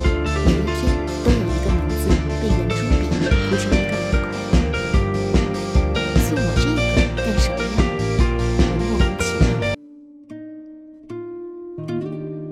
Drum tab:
CC |----------------|----------------|x---------------|----------------|
HH |x-o-x-o-x-o-x-o-|x-o-x-o-x-o-----|--o-x-o-x-o-x-o-|x-o-x-o-x-o-x-o-|
SD |----o-------o---|----o-------o-oo|----o-------o---|----o-------o---|
BD |o---o---o---o---|o---o---o---o---|o---o---o---o---|o---o---o---o---|

CC |----------------|----------------|
HH |x-o-x-o-x-o-x-o-|x-o-x-o-x-o-x-o-|
SD |----o-------o---|----o-------o---|
BD |o---o---o---o---|o---o---o---o---|